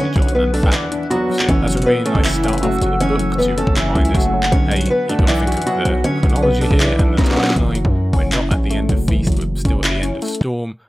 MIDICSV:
0, 0, Header, 1, 6, 480
1, 0, Start_track
1, 0, Tempo, 379747
1, 1878, Time_signature, 4, 2, 24, 8
1, 13175, End_track
2, 0, Start_track
2, 0, Title_t, "Woodwind section"
2, 0, Program_c, 0, 71
2, 0, Note_on_c, 0, 71, 84
2, 0, Note_on_c, 0, 78, 75
2, 1841, Note_off_c, 0, 71, 0
2, 1879, Note_on_c, 0, 69, 83
2, 1879, Note_on_c, 0, 88, 88
2, 5502, Note_off_c, 0, 69, 0
2, 5502, Note_off_c, 0, 78, 0
2, 5502, Note_off_c, 0, 88, 0
2, 5717, Note_on_c, 0, 78, 77
2, 5718, Note_on_c, 0, 71, 81
2, 9519, Note_off_c, 0, 78, 0
2, 9520, Note_off_c, 0, 71, 0
2, 13175, End_track
3, 0, Start_track
3, 0, Title_t, "Steel-string acoustic guitar"
3, 0, Program_c, 1, 25
3, 0, Note_on_c, 1, 61, 80
3, 0, Note_on_c, 1, 73, 114
3, 410, Note_off_c, 1, 73, 0
3, 415, Note_off_c, 1, 61, 0
3, 440, Note_on_c, 1, 71, 78
3, 449, Note_on_c, 1, 59, 67
3, 640, Note_off_c, 1, 71, 0
3, 645, Note_off_c, 1, 59, 0
3, 680, Note_on_c, 1, 69, 92
3, 690, Note_on_c, 1, 57, 66
3, 880, Note_off_c, 1, 69, 0
3, 885, Note_off_c, 1, 57, 0
3, 917, Note_on_c, 1, 64, 76
3, 927, Note_on_c, 1, 52, 60
3, 1369, Note_off_c, 1, 64, 0
3, 1374, Note_off_c, 1, 52, 0
3, 1395, Note_on_c, 1, 66, 88
3, 1405, Note_on_c, 1, 54, 71
3, 1848, Note_off_c, 1, 66, 0
3, 1853, Note_off_c, 1, 54, 0
3, 1878, Note_on_c, 1, 73, 105
3, 1889, Note_on_c, 1, 61, 84
3, 2330, Note_off_c, 1, 73, 0
3, 2335, Note_off_c, 1, 61, 0
3, 2351, Note_on_c, 1, 71, 83
3, 2362, Note_on_c, 1, 59, 64
3, 2555, Note_off_c, 1, 71, 0
3, 2561, Note_off_c, 1, 59, 0
3, 2596, Note_on_c, 1, 69, 81
3, 2606, Note_on_c, 1, 57, 71
3, 2798, Note_off_c, 1, 69, 0
3, 2803, Note_off_c, 1, 57, 0
3, 2847, Note_on_c, 1, 64, 81
3, 2858, Note_on_c, 1, 52, 64
3, 3294, Note_off_c, 1, 64, 0
3, 3300, Note_off_c, 1, 52, 0
3, 3321, Note_on_c, 1, 66, 78
3, 3331, Note_on_c, 1, 54, 60
3, 3771, Note_off_c, 1, 66, 0
3, 3776, Note_off_c, 1, 54, 0
3, 3800, Note_on_c, 1, 73, 104
3, 3810, Note_on_c, 1, 61, 89
3, 4250, Note_off_c, 1, 73, 0
3, 4256, Note_off_c, 1, 61, 0
3, 4274, Note_on_c, 1, 71, 77
3, 4284, Note_on_c, 1, 59, 64
3, 4477, Note_off_c, 1, 71, 0
3, 4483, Note_off_c, 1, 59, 0
3, 4521, Note_on_c, 1, 69, 96
3, 4531, Note_on_c, 1, 57, 71
3, 4720, Note_off_c, 1, 69, 0
3, 4726, Note_off_c, 1, 57, 0
3, 4754, Note_on_c, 1, 64, 79
3, 4764, Note_on_c, 1, 52, 68
3, 5208, Note_off_c, 1, 64, 0
3, 5213, Note_off_c, 1, 52, 0
3, 5241, Note_on_c, 1, 66, 88
3, 5251, Note_on_c, 1, 54, 70
3, 5691, Note_off_c, 1, 66, 0
3, 5696, Note_off_c, 1, 54, 0
3, 5711, Note_on_c, 1, 73, 119
3, 5721, Note_on_c, 1, 61, 82
3, 6166, Note_off_c, 1, 73, 0
3, 6171, Note_off_c, 1, 61, 0
3, 6199, Note_on_c, 1, 71, 82
3, 6209, Note_on_c, 1, 59, 70
3, 6399, Note_off_c, 1, 71, 0
3, 6405, Note_off_c, 1, 59, 0
3, 6434, Note_on_c, 1, 69, 88
3, 6444, Note_on_c, 1, 57, 67
3, 6636, Note_off_c, 1, 69, 0
3, 6642, Note_off_c, 1, 57, 0
3, 6671, Note_on_c, 1, 64, 78
3, 6682, Note_on_c, 1, 52, 67
3, 7126, Note_off_c, 1, 64, 0
3, 7132, Note_off_c, 1, 52, 0
3, 7160, Note_on_c, 1, 66, 99
3, 7171, Note_on_c, 1, 54, 73
3, 7611, Note_off_c, 1, 66, 0
3, 7616, Note_off_c, 1, 54, 0
3, 7639, Note_on_c, 1, 73, 115
3, 7650, Note_on_c, 1, 61, 81
3, 8090, Note_off_c, 1, 73, 0
3, 8096, Note_off_c, 1, 61, 0
3, 8121, Note_on_c, 1, 71, 78
3, 8131, Note_on_c, 1, 59, 68
3, 8321, Note_off_c, 1, 71, 0
3, 8327, Note_off_c, 1, 59, 0
3, 8361, Note_on_c, 1, 69, 95
3, 8371, Note_on_c, 1, 57, 67
3, 8560, Note_off_c, 1, 69, 0
3, 8566, Note_off_c, 1, 57, 0
3, 8598, Note_on_c, 1, 64, 79
3, 8608, Note_on_c, 1, 52, 58
3, 9050, Note_off_c, 1, 64, 0
3, 9055, Note_off_c, 1, 52, 0
3, 9076, Note_on_c, 1, 66, 85
3, 9087, Note_on_c, 1, 54, 72
3, 9529, Note_off_c, 1, 66, 0
3, 9534, Note_off_c, 1, 54, 0
3, 13175, End_track
4, 0, Start_track
4, 0, Title_t, "Synth pluck"
4, 0, Program_c, 2, 84
4, 0, Note_on_c, 2, 50, 88
4, 0, Note_on_c, 2, 54, 82
4, 0, Note_on_c, 2, 59, 90
4, 0, Note_on_c, 2, 66, 83
4, 0, Note_on_c, 2, 74, 84
4, 186, Note_off_c, 2, 54, 0
4, 199, Note_off_c, 2, 74, 0
4, 201, Note_on_c, 2, 54, 76
4, 437, Note_off_c, 2, 66, 0
4, 678, Note_off_c, 2, 59, 0
4, 678, Note_on_c, 2, 62, 99
4, 920, Note_on_c, 2, 74, 91
4, 1144, Note_off_c, 2, 62, 0
4, 1159, Note_on_c, 2, 62, 78
4, 1160, Note_off_c, 2, 50, 0
4, 1398, Note_on_c, 2, 59, 104
4, 1400, Note_off_c, 2, 54, 0
4, 1639, Note_on_c, 2, 54, 81
4, 1878, Note_off_c, 2, 59, 0
4, 1879, Note_off_c, 2, 54, 0
4, 1879, Note_off_c, 2, 62, 0
4, 1880, Note_off_c, 2, 74, 0
4, 1882, Note_on_c, 2, 52, 93
4, 2121, Note_on_c, 2, 54, 75
4, 2601, Note_on_c, 2, 61, 101
4, 2838, Note_on_c, 2, 64, 91
4, 3066, Note_off_c, 2, 61, 0
4, 3080, Note_off_c, 2, 52, 0
4, 3081, Note_on_c, 2, 61, 83
4, 3320, Note_off_c, 2, 54, 0
4, 3320, Note_on_c, 2, 57, 101
4, 3557, Note_on_c, 2, 54, 83
4, 3798, Note_on_c, 2, 52, 91
4, 4018, Note_off_c, 2, 54, 0
4, 4033, Note_on_c, 2, 54, 75
4, 4038, Note_off_c, 2, 64, 0
4, 4280, Note_off_c, 2, 61, 0
4, 4519, Note_off_c, 2, 57, 0
4, 4519, Note_on_c, 2, 61, 90
4, 4759, Note_on_c, 2, 64, 83
4, 4980, Note_off_c, 2, 61, 0
4, 4995, Note_on_c, 2, 61, 81
4, 4999, Note_off_c, 2, 52, 0
4, 5236, Note_off_c, 2, 54, 0
4, 5239, Note_on_c, 2, 57, 98
4, 5479, Note_on_c, 2, 54, 81
4, 5716, Note_on_c, 2, 50, 93
4, 5717, Note_off_c, 2, 61, 0
4, 5719, Note_off_c, 2, 54, 0
4, 5719, Note_off_c, 2, 57, 0
4, 5719, Note_off_c, 2, 64, 0
4, 5957, Note_on_c, 2, 54, 82
4, 6439, Note_on_c, 2, 62, 94
4, 6679, Note_on_c, 2, 74, 86
4, 6916, Note_on_c, 2, 66, 89
4, 6917, Note_off_c, 2, 50, 0
4, 7157, Note_on_c, 2, 59, 93
4, 7158, Note_off_c, 2, 54, 0
4, 7396, Note_on_c, 2, 54, 77
4, 7639, Note_off_c, 2, 62, 0
4, 7640, Note_on_c, 2, 50, 87
4, 7866, Note_off_c, 2, 54, 0
4, 7879, Note_off_c, 2, 74, 0
4, 7881, Note_on_c, 2, 54, 73
4, 8117, Note_off_c, 2, 66, 0
4, 8357, Note_on_c, 2, 62, 97
4, 8358, Note_off_c, 2, 59, 0
4, 8599, Note_on_c, 2, 74, 90
4, 8822, Note_off_c, 2, 62, 0
4, 8837, Note_on_c, 2, 62, 79
4, 8839, Note_off_c, 2, 50, 0
4, 9077, Note_on_c, 2, 59, 105
4, 9080, Note_off_c, 2, 54, 0
4, 9317, Note_on_c, 2, 54, 80
4, 9558, Note_off_c, 2, 54, 0
4, 9558, Note_off_c, 2, 59, 0
4, 9558, Note_off_c, 2, 62, 0
4, 9559, Note_off_c, 2, 74, 0
4, 9561, Note_on_c, 2, 52, 92
4, 9801, Note_on_c, 2, 54, 71
4, 10279, Note_on_c, 2, 61, 100
4, 10517, Note_on_c, 2, 64, 92
4, 10745, Note_off_c, 2, 61, 0
4, 10760, Note_off_c, 2, 52, 0
4, 10761, Note_on_c, 2, 61, 79
4, 11000, Note_off_c, 2, 54, 0
4, 11000, Note_on_c, 2, 57, 98
4, 11237, Note_on_c, 2, 54, 79
4, 11479, Note_on_c, 2, 52, 89
4, 11698, Note_off_c, 2, 54, 0
4, 11713, Note_on_c, 2, 54, 74
4, 11718, Note_off_c, 2, 64, 0
4, 11960, Note_off_c, 2, 61, 0
4, 12199, Note_off_c, 2, 57, 0
4, 12200, Note_on_c, 2, 61, 86
4, 12439, Note_on_c, 2, 64, 83
4, 12660, Note_off_c, 2, 61, 0
4, 12675, Note_on_c, 2, 61, 81
4, 12679, Note_off_c, 2, 52, 0
4, 12916, Note_off_c, 2, 54, 0
4, 12921, Note_on_c, 2, 57, 95
4, 13175, Note_off_c, 2, 57, 0
4, 13175, Note_off_c, 2, 61, 0
4, 13175, Note_off_c, 2, 64, 0
4, 13175, End_track
5, 0, Start_track
5, 0, Title_t, "808-style bass"
5, 0, Program_c, 3, 38
5, 199, Note_on_c, 3, 35, 102
5, 775, Note_off_c, 3, 35, 0
5, 799, Note_on_c, 3, 35, 102
5, 914, Note_off_c, 3, 35, 0
5, 1879, Note_on_c, 3, 30, 115
5, 2340, Note_off_c, 3, 30, 0
5, 2719, Note_on_c, 3, 30, 102
5, 3525, Note_off_c, 3, 30, 0
5, 3559, Note_on_c, 3, 30, 105
5, 4596, Note_off_c, 3, 30, 0
5, 4639, Note_on_c, 3, 30, 105
5, 4984, Note_off_c, 3, 30, 0
5, 4999, Note_on_c, 3, 37, 107
5, 5229, Note_off_c, 3, 37, 0
5, 5240, Note_on_c, 3, 30, 105
5, 5700, Note_off_c, 3, 30, 0
5, 5718, Note_on_c, 3, 35, 116
5, 6179, Note_off_c, 3, 35, 0
5, 6559, Note_on_c, 3, 35, 107
5, 7019, Note_off_c, 3, 35, 0
5, 7398, Note_on_c, 3, 35, 104
5, 7629, Note_off_c, 3, 35, 0
5, 7878, Note_on_c, 3, 35, 102
5, 8454, Note_off_c, 3, 35, 0
5, 8478, Note_on_c, 3, 35, 103
5, 8824, Note_off_c, 3, 35, 0
5, 8839, Note_on_c, 3, 35, 106
5, 9069, Note_off_c, 3, 35, 0
5, 9079, Note_on_c, 3, 35, 110
5, 9309, Note_off_c, 3, 35, 0
5, 9559, Note_on_c, 3, 30, 116
5, 9904, Note_off_c, 3, 30, 0
5, 9919, Note_on_c, 3, 42, 97
5, 10265, Note_off_c, 3, 42, 0
5, 10279, Note_on_c, 3, 30, 110
5, 10740, Note_off_c, 3, 30, 0
5, 10758, Note_on_c, 3, 33, 101
5, 11219, Note_off_c, 3, 33, 0
5, 11238, Note_on_c, 3, 30, 105
5, 11469, Note_off_c, 3, 30, 0
5, 11479, Note_on_c, 3, 30, 112
5, 11709, Note_off_c, 3, 30, 0
5, 11719, Note_on_c, 3, 30, 102
5, 12180, Note_off_c, 3, 30, 0
5, 12199, Note_on_c, 3, 30, 108
5, 12775, Note_off_c, 3, 30, 0
5, 13175, End_track
6, 0, Start_track
6, 0, Title_t, "Drums"
6, 199, Note_on_c, 9, 36, 88
6, 199, Note_on_c, 9, 42, 45
6, 280, Note_off_c, 9, 42, 0
6, 280, Note_on_c, 9, 42, 59
6, 326, Note_off_c, 9, 36, 0
6, 360, Note_off_c, 9, 42, 0
6, 360, Note_on_c, 9, 42, 73
6, 486, Note_off_c, 9, 42, 0
6, 680, Note_on_c, 9, 46, 56
6, 799, Note_on_c, 9, 36, 98
6, 806, Note_off_c, 9, 46, 0
6, 918, Note_on_c, 9, 42, 96
6, 919, Note_on_c, 9, 39, 123
6, 926, Note_off_c, 9, 36, 0
6, 1044, Note_off_c, 9, 42, 0
6, 1046, Note_off_c, 9, 39, 0
6, 1161, Note_on_c, 9, 42, 77
6, 1288, Note_off_c, 9, 42, 0
6, 1404, Note_on_c, 9, 42, 81
6, 1531, Note_off_c, 9, 42, 0
6, 1760, Note_on_c, 9, 39, 91
6, 1879, Note_on_c, 9, 36, 110
6, 1879, Note_on_c, 9, 42, 92
6, 1887, Note_off_c, 9, 39, 0
6, 2006, Note_off_c, 9, 36, 0
6, 2006, Note_off_c, 9, 42, 0
6, 2119, Note_on_c, 9, 42, 60
6, 2179, Note_off_c, 9, 42, 0
6, 2179, Note_on_c, 9, 42, 60
6, 2239, Note_off_c, 9, 42, 0
6, 2239, Note_on_c, 9, 42, 57
6, 2299, Note_off_c, 9, 42, 0
6, 2299, Note_on_c, 9, 42, 58
6, 2425, Note_off_c, 9, 42, 0
6, 2599, Note_on_c, 9, 42, 82
6, 2719, Note_on_c, 9, 36, 102
6, 2726, Note_off_c, 9, 42, 0
6, 2837, Note_on_c, 9, 42, 93
6, 2838, Note_on_c, 9, 39, 118
6, 2845, Note_off_c, 9, 36, 0
6, 2963, Note_off_c, 9, 42, 0
6, 2965, Note_off_c, 9, 39, 0
6, 3079, Note_on_c, 9, 42, 66
6, 3138, Note_off_c, 9, 42, 0
6, 3138, Note_on_c, 9, 42, 67
6, 3199, Note_off_c, 9, 42, 0
6, 3199, Note_on_c, 9, 42, 64
6, 3259, Note_off_c, 9, 42, 0
6, 3259, Note_on_c, 9, 42, 65
6, 3323, Note_off_c, 9, 42, 0
6, 3323, Note_on_c, 9, 42, 80
6, 3449, Note_off_c, 9, 42, 0
6, 3559, Note_on_c, 9, 42, 81
6, 3685, Note_off_c, 9, 42, 0
6, 3798, Note_on_c, 9, 42, 90
6, 3925, Note_off_c, 9, 42, 0
6, 4037, Note_on_c, 9, 42, 74
6, 4163, Note_off_c, 9, 42, 0
6, 4520, Note_on_c, 9, 42, 78
6, 4639, Note_on_c, 9, 36, 100
6, 4646, Note_off_c, 9, 42, 0
6, 4757, Note_on_c, 9, 42, 93
6, 4758, Note_on_c, 9, 39, 121
6, 4765, Note_off_c, 9, 36, 0
6, 4883, Note_off_c, 9, 42, 0
6, 4884, Note_off_c, 9, 39, 0
6, 4998, Note_on_c, 9, 36, 91
6, 4998, Note_on_c, 9, 42, 48
6, 5118, Note_off_c, 9, 42, 0
6, 5118, Note_on_c, 9, 42, 79
6, 5125, Note_off_c, 9, 36, 0
6, 5240, Note_on_c, 9, 36, 103
6, 5243, Note_off_c, 9, 42, 0
6, 5243, Note_on_c, 9, 42, 83
6, 5366, Note_off_c, 9, 36, 0
6, 5370, Note_off_c, 9, 42, 0
6, 5600, Note_on_c, 9, 39, 89
6, 5718, Note_on_c, 9, 42, 93
6, 5719, Note_on_c, 9, 36, 109
6, 5726, Note_off_c, 9, 39, 0
6, 5844, Note_off_c, 9, 42, 0
6, 5845, Note_off_c, 9, 36, 0
6, 5958, Note_on_c, 9, 42, 62
6, 6019, Note_off_c, 9, 42, 0
6, 6019, Note_on_c, 9, 42, 62
6, 6078, Note_off_c, 9, 42, 0
6, 6078, Note_on_c, 9, 42, 59
6, 6139, Note_off_c, 9, 42, 0
6, 6139, Note_on_c, 9, 42, 59
6, 6265, Note_off_c, 9, 42, 0
6, 6439, Note_on_c, 9, 42, 81
6, 6559, Note_on_c, 9, 36, 100
6, 6566, Note_off_c, 9, 42, 0
6, 6677, Note_on_c, 9, 42, 92
6, 6678, Note_on_c, 9, 39, 121
6, 6685, Note_off_c, 9, 36, 0
6, 6803, Note_off_c, 9, 42, 0
6, 6804, Note_off_c, 9, 39, 0
6, 6918, Note_on_c, 9, 42, 67
6, 6978, Note_off_c, 9, 42, 0
6, 6978, Note_on_c, 9, 42, 67
6, 7038, Note_off_c, 9, 42, 0
6, 7038, Note_on_c, 9, 42, 64
6, 7099, Note_off_c, 9, 42, 0
6, 7099, Note_on_c, 9, 42, 66
6, 7163, Note_off_c, 9, 42, 0
6, 7163, Note_on_c, 9, 42, 81
6, 7290, Note_off_c, 9, 42, 0
6, 7398, Note_on_c, 9, 42, 82
6, 7525, Note_off_c, 9, 42, 0
6, 7638, Note_on_c, 9, 42, 92
6, 7764, Note_off_c, 9, 42, 0
6, 7878, Note_on_c, 9, 36, 92
6, 7878, Note_on_c, 9, 42, 43
6, 7958, Note_off_c, 9, 42, 0
6, 7958, Note_on_c, 9, 42, 59
6, 8005, Note_off_c, 9, 36, 0
6, 8037, Note_off_c, 9, 42, 0
6, 8037, Note_on_c, 9, 42, 74
6, 8164, Note_off_c, 9, 42, 0
6, 8358, Note_on_c, 9, 46, 55
6, 8478, Note_on_c, 9, 36, 100
6, 8485, Note_off_c, 9, 46, 0
6, 8596, Note_on_c, 9, 42, 95
6, 8597, Note_on_c, 9, 39, 121
6, 8605, Note_off_c, 9, 36, 0
6, 8722, Note_off_c, 9, 42, 0
6, 8724, Note_off_c, 9, 39, 0
6, 8838, Note_on_c, 9, 36, 87
6, 8840, Note_on_c, 9, 42, 78
6, 8965, Note_off_c, 9, 36, 0
6, 8967, Note_off_c, 9, 42, 0
6, 9078, Note_on_c, 9, 38, 63
6, 9080, Note_on_c, 9, 36, 100
6, 9083, Note_on_c, 9, 42, 79
6, 9158, Note_off_c, 9, 38, 0
6, 9158, Note_on_c, 9, 38, 61
6, 9206, Note_off_c, 9, 36, 0
6, 9210, Note_off_c, 9, 42, 0
6, 9238, Note_off_c, 9, 38, 0
6, 9238, Note_on_c, 9, 38, 85
6, 9319, Note_off_c, 9, 38, 0
6, 9319, Note_on_c, 9, 38, 82
6, 9398, Note_off_c, 9, 38, 0
6, 9398, Note_on_c, 9, 38, 109
6, 9479, Note_off_c, 9, 38, 0
6, 9479, Note_on_c, 9, 38, 96
6, 9559, Note_on_c, 9, 36, 105
6, 9559, Note_on_c, 9, 42, 93
6, 9605, Note_off_c, 9, 38, 0
6, 9685, Note_off_c, 9, 36, 0
6, 9685, Note_off_c, 9, 42, 0
6, 9796, Note_on_c, 9, 42, 70
6, 9919, Note_on_c, 9, 36, 91
6, 9923, Note_off_c, 9, 42, 0
6, 10045, Note_off_c, 9, 36, 0
6, 10279, Note_on_c, 9, 36, 106
6, 10279, Note_on_c, 9, 46, 56
6, 10405, Note_off_c, 9, 46, 0
6, 10406, Note_off_c, 9, 36, 0
6, 10516, Note_on_c, 9, 42, 91
6, 10518, Note_on_c, 9, 39, 114
6, 10643, Note_off_c, 9, 42, 0
6, 10644, Note_off_c, 9, 39, 0
6, 10758, Note_on_c, 9, 36, 86
6, 10760, Note_on_c, 9, 42, 77
6, 10885, Note_off_c, 9, 36, 0
6, 10886, Note_off_c, 9, 42, 0
6, 11003, Note_on_c, 9, 42, 76
6, 11129, Note_off_c, 9, 42, 0
6, 11238, Note_on_c, 9, 42, 79
6, 11239, Note_on_c, 9, 36, 96
6, 11364, Note_off_c, 9, 42, 0
6, 11365, Note_off_c, 9, 36, 0
6, 11478, Note_on_c, 9, 42, 88
6, 11479, Note_on_c, 9, 36, 110
6, 11605, Note_off_c, 9, 36, 0
6, 11605, Note_off_c, 9, 42, 0
6, 11718, Note_on_c, 9, 36, 87
6, 11718, Note_on_c, 9, 42, 70
6, 11778, Note_off_c, 9, 42, 0
6, 11778, Note_on_c, 9, 42, 61
6, 11838, Note_off_c, 9, 42, 0
6, 11838, Note_on_c, 9, 42, 52
6, 11845, Note_off_c, 9, 36, 0
6, 11898, Note_off_c, 9, 42, 0
6, 11898, Note_on_c, 9, 42, 42
6, 12024, Note_off_c, 9, 42, 0
6, 12199, Note_on_c, 9, 36, 101
6, 12199, Note_on_c, 9, 42, 75
6, 12325, Note_off_c, 9, 42, 0
6, 12326, Note_off_c, 9, 36, 0
6, 12436, Note_on_c, 9, 42, 92
6, 12438, Note_on_c, 9, 39, 118
6, 12563, Note_off_c, 9, 42, 0
6, 12564, Note_off_c, 9, 39, 0
6, 12680, Note_on_c, 9, 42, 76
6, 12807, Note_off_c, 9, 42, 0
6, 12919, Note_on_c, 9, 42, 49
6, 12998, Note_off_c, 9, 42, 0
6, 12998, Note_on_c, 9, 42, 63
6, 13078, Note_off_c, 9, 42, 0
6, 13078, Note_on_c, 9, 42, 82
6, 13175, Note_off_c, 9, 42, 0
6, 13175, End_track
0, 0, End_of_file